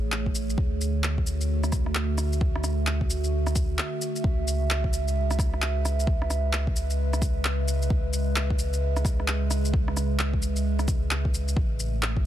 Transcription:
0.00 0.56 A1 medium
0.00 0.57 A2 medium
0.00 4.23 A3 medium
0.00 1.66 G#4 medium
0.00 1.73 C#5 medium
0.12 clap loud
0.26 kick medium
0.35 shaker medium
0.50 shaker soft
0.57 3.78 D2 medium
0.57 4.24 D3 medium
0.57 kick loud
0.81 shaker soft
0.99 5.96 F#4 medium
1.04 clap loud
1.18 kick medium
1.27 shaker medium
1.41 shaker soft
1.64 cross-stick medium
1.64 shaker soft
1.72 kick medium
1.72 cross-stick medium
1.72 shaker medium
1.80 12.26 E5 medium
1.86 cross-stick soft
1.95 clap loud
2.18 cross-stick medium
2.18 shaker medium
2.33 shaker soft
2.41 kick loud
2.56 cross-stick medium
2.64 cross-stick medium
2.64 shaker medium
2.87 clap loud
3.01 kick medium
3.10 shaker medium
3.24 shaker soft
3.47 cross-stick medium
3.47 shaker soft
3.56 kick loud
3.56 shaker medium
3.79 clap loud
4.02 shaker medium
4.16 shaker soft
4.24 11.55 C#2 medium
4.24 11.57 C#3 medium
4.24 kick loud
4.48 shaker medium
4.69 11.57 G#3 medium
4.69 clap loud
4.84 kick medium
4.93 shaker medium
5.08 shaker soft
5.20 12.17 B4 medium
5.31 cross-stick medium
5.31 shaker soft
5.39 kick loud
5.39 cross-stick medium
5.39 shaker medium
5.54 cross-stick soft
5.62 clap loud
5.85 cross-stick medium
5.85 shaker medium
6.00 shaker soft
6.07 kick loud
6.22 cross-stick medium
6.30 cross-stick medium
6.30 shaker medium
6.53 clap loud
6.67 kick medium
6.76 shaker medium
6.90 shaker soft
7.13 cross-stick medium
7.13 shaker soft
7.22 kick loud
7.22 shaker medium
7.45 clap loud
7.68 shaker medium
7.82 shaker soft
7.90 kick loud
8.13 shaker medium
8.36 clap loud
8.50 kick medium
8.59 shaker medium
8.73 shaker soft
8.97 cross-stick medium
8.97 shaker soft
9.05 kick loud
9.05 cross-stick medium
9.05 shaker medium
9.20 cross-stick soft
9.28 clap loud
9.51 cross-stick medium
9.51 shaker medium
9.65 shaker soft
9.74 kick loud
9.88 cross-stick medium
9.97 cross-stick soft
9.97 shaker medium
10.19 clap loud
10.34 kick medium
10.42 shaker medium
10.56 shaker soft
10.79 cross-stick medium
10.79 shaker soft
10.88 kick loud
10.88 shaker medium
11.11 clap loud
11.25 kick medium
11.34 shaker medium
11.48 shaker soft
11.55 12.26 A1 medium
11.55 12.26 A2 medium
11.55 kick loud
11.75 12.26 A3 medium
11.80 shaker soft
12.03 12.26 G#4 medium
12.03 clap loud
12.17 kick medium

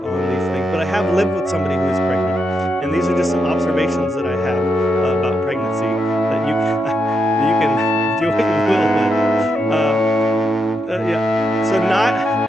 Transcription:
0.03 1.28 F#2 medium
0.03 0.51 A4 medium
0.50 1.88 C#4 soft
0.50 1.87 F#4 soft
0.50 0.98 C#5 soft
0.98 1.48 D5 medium
1.44 2.66 F#2 soft
1.44 2.38 E5 medium
1.90 2.80 C#4 soft
1.90 2.80 F#4 soft
2.36 2.82 F#5 medium
2.81 4.04 F2 medium
2.81 3.27 C#4 soft
2.81 3.26 G#4 soft
2.81 3.27 C#5 medium
3.27 4.18 C#4 soft
3.27 4.17 G#4 soft
3.27 3.74 D5 medium
3.73 4.20 C#5 medium
4.18 5.38 F#2 soft
4.18 4.63 C#4 soft
4.18 4.64 F#4 soft
4.18 5.54 A4 medium
4.63 5.52 C#4 soft
4.63 5.52 F#4 soft
5.52 6.74 A2 medium
5.52 5.97 C#4 soft
5.52 5.98 E4 soft
5.52 6.00 C#5 medium
5.97 7.17 C#4 soft
5.97 7.32 E4 soft
5.97 6.45 E5 medium
6.44 6.75 F#5 medium
6.88 8.08 A2 medium
6.88 7.79 G#5 medium
7.34 8.21 C#4 soft
7.34 8.22 E4 soft
7.78 8.21 A5 medium
8.21 9.41 G#2 medium
8.21 8.67 E5 medium
8.66 9.55 B3 soft
8.66 9.55 E4 soft
8.66 9.10 F#5 medium
9.11 9.57 E5 medium
9.56 10.75 A2 medium
9.56 10.01 C#4 soft
9.56 10.00 E4 soft
9.56 10.63 C#5 medium
10.00 10.88 C#4 soft
10.00 10.88 E4 soft
10.88 12.11 A2 medium
10.88 11.83 E5 medium
11.35 12.47 C#4 medium
11.35 12.47 E4 soft
11.82 12.24 F#5 medium
12.25 12.47 A2 medium
12.25 12.47 G#5 medium

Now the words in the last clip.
on these things, but I have lived with somebody who is pregnant, and these are just some observations that I have uh, about pregnancy that you that you can do what you will with. Uh, uh, yeah, so not